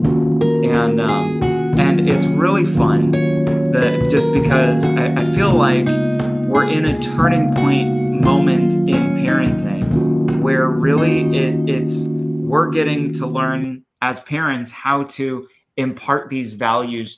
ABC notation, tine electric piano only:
X:1
M:4/4
L:1/8
Q:"Swing 16ths" 1/4=88
K:Ebm
V:1 name="Tine electric piano"
[E,B,DFG]3 z2 [E,G,B,DF]3 | [E,B,DFG]3 z2 [E,B,DGf]3 | [D,A,B,CEF]3 z2 [D,A,B,CEf]3 | [E,G,B,DF]3 z2 [E,B,DFG]3 |
[E,B,DFG]8 |]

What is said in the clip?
and um and it's really fun that just because I, I feel like we're in a turning point moment in parenting where really it it's we're getting to learn as parents how to impart these values